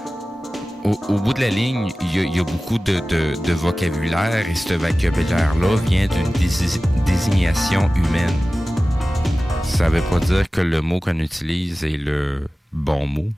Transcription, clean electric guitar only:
0.05 D4 A4 A#4 D5
0.43 D4 A4 A#4 C5
0.78 muted clean electric guitar stroke
1.02 D#4 F#4 C5
1.26 D#4 F#4 C5
1.99 D#4 F#4 C5
2.37 D#4 F#4 C5
2.71 muted clean electric guitar stroke
2.95 D#4 F4 A4
3.20 D#4 F4 A4
3.92 D#4 F4 A4
4.18 D#5
4.30 D#4 F4 A4 G5
4.42 A5
5.13 D4 A4 A#4 C5
5.38 muted clean electric guitar stroke
5.51 D4 A4 A#4 C5
5.86 muted clean electric guitar stroke
6.10 D4 A4 A#4 C5
6.34 D4 A4 A#4 C5
7.07 D4 A4 A#4 C5
7.31 muted clean electric guitar stroke
7.45 D4 A4 A#4 C5
7.79 muted clean electric guitar stroke
8.04 D4 A4 A#4 C5
8.28 D4 A4 A#4 D5
9.00 D#4 F#4 A#4 C5
9.25 muted clean electric guitar stroke
9.38 D#4 F#4 A#4 C5
9.73 muted clean electric guitar stroke
9.97 D#4 F#4 A#4 C5
10.21 D#4 F#4 A#4 C5

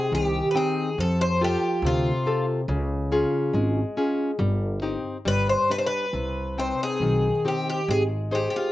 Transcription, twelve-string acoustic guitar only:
Already playing: G#4
0.15 G4
0.51 B4
0.57 G#4
1.00 A4
1.21 C5
1.44 G4
1.86 F4
5.28 B4
5.49 C5
5.71 B4
5.78 C5
5.87 B4
6.59 C5
6.83 G#4
7.48 G4
7.70 G4
7.91 G#4
8.35 G4
8.50 G4
8.56 F4

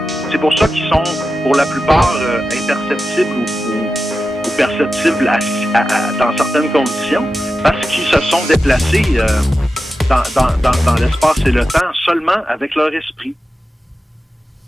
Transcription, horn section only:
Already playing: A#3 D#4 F4 F#4 D#5
0.81 C4 D#4 G#4 D#5
4.68 C4 D#4 G#4 D#5

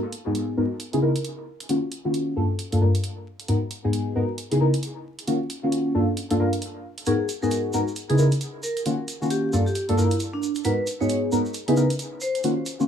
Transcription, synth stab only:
0.26 G#2 B3 D#4 F#4 G#4
0.57 G#2 B3 D#4 F#4 A#4
0.93 C#3 B3 D#4 E4 G#4
1.02 C#3 B3 D#4 E4 A#4
1.69 D#3 A#3 C#4 F4 F#4
2.05 D#3 A#3 C#4 F4 F#4
2.36 G2 A#3 D4 F4 A4
2.72 G2 A#3 D4 F4 A4
2.81 G2 A#3 D4 F4 A#4
3.48 G#2 B3 D#4 F#4 A#4
3.84 G#2 B3 D#4 F#4 G#4
4.16 G#2 B3 D#4 F#4 A#4
4.51 C#3 B3 D#4 E4 G#4
4.60 C#3 B3 D#4 E4 A#4
5.27 D#3 A#3 C#4 F4 F#4
5.63 D#3 A#3 C#4 F4 F#4
5.95 G2 A#3 D4 F4 A4
6.30 G2 A#3 D4 F4 A4
6.39 G2 A#3 D4 F4 A#4
7.07 G#2 B3 D#4 F#4 A#4
7.42 G#2 B3 D#4 F#4 G#4
7.74 G#2 B3 D#4 F#4 A#4
8.10 C#3 B3 D#4 E4 G#4
8.19 C#3 B3 D#4 E4 A#4
8.86 D#3 A#3 C#4 F4 F#4
9.22 D#3 A#3 C#4 F4 F#4
9.53 G2 A#3 D4 F4 A4
9.89 G2 A#3 D4 F4 A4
9.98 G2 A#3 D4 F4 A#4
10.65 G#2 B3 D#4 F#4 A#4
11.01 G#2 B3 D#4 F#4 G#4
11.32 G#2 B3 D#4 F#4 A#4
11.68 C#3 B3 D#4 E4 G#4
11.77 C#3 B3 D#4 E4 A#4
12.44 D#3 A#3 C#4 F4 F#4
12.80 D#3 A#3 C#4 F4 F#4

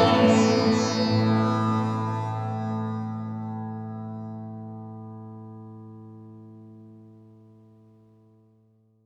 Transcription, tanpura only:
Already playing: A2 E3 A3
0.22 A3
0.65 A3
1.09 A2

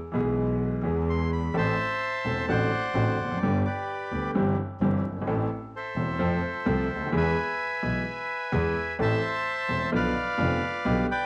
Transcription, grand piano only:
0.12 B1 B2 E3 G#3 B3 G#4
0.81 E2 E3 G#3 B3 G#4
1.54 A1 A2 E3 A3 C4 A4
2.25 E1 E2 E3 A3 C4 A4
2.48 A1 A2 D3 A3 C4 F#4
2.95 A1 A2 D3 A3 C4 F#4
3.25 E2
3.31 F2
3.37 F#2
3.43 G1 G2 D3 G3 B3 G4
4.12 D2 D3 G3 B3 G4
4.35 G1 G2 E3 G3 C4 G4
4.81 G1 G2 E3 G3 C4 G4
5.10 F#1
5.16 G1
5.22 G#1
5.27 A1 A2 E3 A3 C4 A4
5.96 E1 E2 E3 A3 C4 A4
6.19 F2 F3 A3 C4 A4
6.66 C2 C3 F3 A3 C4 A4
6.95 C#2
7.01 D2
7.07 D#2
7.12 E2 E3 G#3 B3 G#4
7.82 B1 B2 E3 G#3 B3 G#4
8.52 E2 E3 G#3 B3 G#4
8.99 A1 A2 E3 A3 C4 A4
9.69 E1 E2 E3 A3 C4 A4
9.92 B1 B2 D3 F3 B3 F4
10.38 F1 F2 D3 F3 B3 F4
10.85 B1 B2 D3 G3 B3 G4

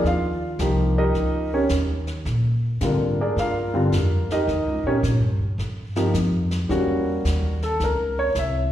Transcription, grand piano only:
0.07 F4 F5
0.60 F3 A#3 D#4 G4
0.98 D#4 G4 A#4 D#5
1.54 C#4 G4 A#4 C#5
2.81 D3 G3 C4 D4 F4 A#4
2.85 A#3
3.21 D4 G#4 A#4 D5
3.39 F4 A#4 D5 F5
3.74 D3 G3 C4 F4
4.32 D#4 G4 A#4 D#5
4.87 C#4 G4 A#4 C#5
5.96 F3 A#3 D#4 G4
6.69 G3 A#3 C#4 F#4
7.63 A4
7.84 A#4
8.19 C#5
8.39 E5

